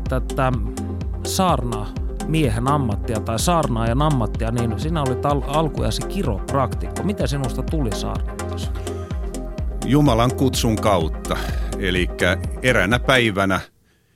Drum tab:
HH |-x-x-x-x|-x-x-x-x|-x-x-x-x|-x-x-x-x|
BD |o-o-o-o-|o-o-o-o-|o-o-o-o-|o-o-o-o-|

HH |-x-x-x-x|-x-x-x-x|-x-x-x-x|
BD |o-o-o-o-|o-o-o-o-|o-o-o-o-|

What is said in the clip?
tätä saarna miehen ammattia tai saarnaajan ammattia, niin sinä olit al- alkujasi kiropraktikko. Miten sinusta tuli saarnamies? Jumalan kutsun kautta. Eli eräänä päivänä